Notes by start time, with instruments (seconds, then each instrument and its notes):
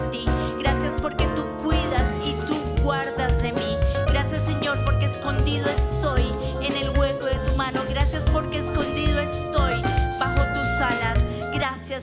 Already playing: french horn section C3 A#3 D#4, alto saxophone C5
0.26 fingered electric bass C2, grand piano A#3 D#4 F#4 C5, clean electric guitar A#3 D#4 F#4, kick, snare
0.41 alto saxophone D#5
0.65 fingered electric bass C2, grand piano A#3 D#4 F#4 C5, clean electric guitar A#3 D#4 F#4, kick, snare
0.93 french horn section D#3 A3 F4, alto saxophone F5
1.18 fingered electric bass F1, grand piano A3 D#4 F4 C5, clean electric guitar A3 D#4 F4, alto saxophone A4, kick, snare
1.32 alto saxophone A#4
1.45 alto saxophone A4
1.70 fingered electric bass F1, grand piano A3 D#4 F4 C5, clean electric guitar A3 D#4 F4, kick, snare, crash
1.85 alto saxophone G4
1.97 fingered electric bass D#2, french horn section C#3 F#3 G#3 F5, grand piano G#3 D#4 F4 F#4 C#5, clean electric guitar G#3 C#4 F#4, alto saxophone G#4, kick, crash
2.11 muted clean electric guitar stroke, closed hi-hat
2.24 fingered electric bass D#2, muted clean electric guitar stroke, snare, closed hi-hat
2.37 clean electric guitar G#3 C#4 F#4, closed hi-hat
2.51 muted clean electric guitar stroke, snare
2.64 fingered electric bass D#2, muted clean electric guitar stroke, snare, closed hi-hat
2.77 fingered electric bass D#3, alto saxophone A#4, kick, closed hi-hat
2.90 muted clean electric guitar stroke, closed hi-hat
3.03 muted clean electric guitar stroke, closed hi-hat
3.16 fingered electric bass D#2, clean electric guitar G#3 C#4 F#4
3.29 fingered electric bass D#3, muted clean electric guitar stroke, kick, closed hi-hat
3.42 muted clean electric guitar stroke, snare, closed hi-hat
3.54 clean electric guitar G#3 C#4 F#4, alto saxophone C#5, snare
3.68 fingered electric bass D#2, muted clean electric guitar stroke, closed hi-hat
3.81 fingered electric bass F#1, muted clean electric guitar stroke, kick, open hi-hat
3.94 fingered electric bass G1, clean electric guitar G#3 C#4 F#4, alto saxophone C#5, closed hi-hat
4.06 fingered electric bass G#1, french horn section C3 F#4, clean electric guitar G#3 C4 F#4, grand piano G#3 C4 D#4 F#4 C5, alto saxophone D#5, kick, closed hi-hat
4.21 muted clean electric guitar stroke, closed hi-hat
4.34 fingered electric bass G#1, muted clean electric guitar stroke, snare, closed hi-hat
4.47 clean electric guitar G#3 C4 F#4, closed hi-hat
4.60 muted clean electric guitar stroke, snare
4.73 fingered electric bass G#1, muted clean electric guitar stroke, snare, closed hi-hat
4.87 fingered electric bass G#2, kick, closed hi-hat
4.99 muted clean electric guitar stroke, closed hi-hat
5.11 muted clean electric guitar stroke, closed hi-hat
5.24 fingered electric bass G#1, clean electric guitar G#3 C4 F#4
5.37 fingered electric bass G#2, alto saxophone G#4, muted clean electric guitar stroke, kick, closed hi-hat
5.51 alto saxophone A#4, muted clean electric guitar stroke, snare, closed hi-hat
5.63 clean electric guitar G#3 C4 F#4, alto saxophone G#4, snare
5.76 muted clean electric guitar stroke, kick, closed hi-hat
5.90 fingered electric bass C2, muted clean electric guitar stroke, open hi-hat
6.02 clean electric guitar G#3 C4 F#4, alto saxophone F#4, closed hi-hat
6.15 fingered electric bass C#2, french horn section C#3 F4 C5, clean electric guitar G#3 C4 F4, grand piano G#3 C4 C#4 F4 A#4, alto saxophone G#4, kick, closed hi-hat
6.25 grand piano C5, muted clean electric guitar stroke
6.30 closed hi-hat
6.41 fingered electric bass C#2, alto saxophone C5, muted clean electric guitar stroke, snare, closed hi-hat
6.55 clean electric guitar G#3 C4 F4, closed hi-hat
6.68 alto saxophone C#5, muted clean electric guitar stroke, snare
6.82 fingered electric bass C#2, muted clean electric guitar stroke, snare, closed hi-hat
6.94 fingered electric bass C#3, alto saxophone C#5, kick, closed hi-hat
7.08 muted clean electric guitar stroke, closed hi-hat
7.20 alto saxophone C5, muted clean electric guitar stroke, closed hi-hat
7.34 fingered electric bass C#2, clean electric guitar G#3 C4 F4
7.48 fingered electric bass C#3, muted clean electric guitar stroke, kick, closed hi-hat
7.61 muted clean electric guitar stroke, snare, closed hi-hat
7.74 clean electric guitar G#3 C4 F4, alto saxophone C5, snare
7.87 fingered electric bass C#2, muted clean electric guitar stroke, closed hi-hat
8.00 fingered electric bass D#1, muted clean electric guitar stroke, kick, open hi-hat
8.13 fingered electric bass E1, clean electric guitar G#3 C4 F4, closed hi-hat
8.21 alto saxophone D5
8.26 fingered electric bass F1, french horn section D#3 A3 F4, clean electric guitar A3 D#4 F4, grand piano A3 C4 D#4 F4 C5, alto saxophone D#5, kick, closed hi-hat
8.40 muted clean electric guitar stroke
8.53 fingered electric bass F1, muted clean electric guitar stroke, closed hi-hat
8.66 clean electric guitar A3 D#4 F4, closed hi-hat
8.80 muted clean electric guitar stroke, snare
8.93 fingered electric bass F1, muted clean electric guitar stroke, snare, closed hi-hat
9.06 fingered electric bass F2, kick, closed hi-hat
9.19 muted clean electric guitar stroke, closed hi-hat
9.32 fingered electric bass F1, closed hi-hat
9.45 muted clean electric guitar stroke, closed hi-hat
9.58 fingered electric bass F2, clean electric guitar A3 D#4 F4, alto saxophone F5, kick, closed hi-hat
9.71 fingered electric bass C2, alto saxophone F5, muted clean electric guitar stroke, closed hi-hat
9.84 fingered electric bass A1, clean electric guitar A3 D#4 F4, alto saxophone G5, snare
9.97 fingered electric bass A1, muted clean electric guitar stroke, kick, closed hi-hat
10.11 muted clean electric guitar stroke, open hi-hat
10.23 fingered electric bass A#1, clean electric guitar A3 D#4 F4, alto saxophone F5, closed hi-hat
10.36 fingered electric bass A#1, french horn section C#3 A#3 G#4, clean electric guitar G#3 C#4 F4, grand piano A#3 C#4 F4 G#4 C5, kick, closed hi-hat
10.45 grand piano C#5
10.50 muted clean electric guitar stroke
10.63 fingered electric bass A#1, muted clean electric guitar stroke, snare, closed hi-hat
10.76 clean electric guitar G#3 C#4 F4, closed hi-hat
10.89 muted clean electric guitar stroke, snare
11.02 fingered electric bass A#1, muted clean electric guitar stroke, snare
11.15 fingered electric bass A#2, alto saxophone D#5, kick, closed hi-hat
11.28 muted clean electric guitar stroke, closed hi-hat
11.41 alto saxophone F5, muted clean electric guitar stroke, closed hi-hat
11.53 fingered electric bass A#1, clean electric guitar G#3 C#4 F4, closed hi-hat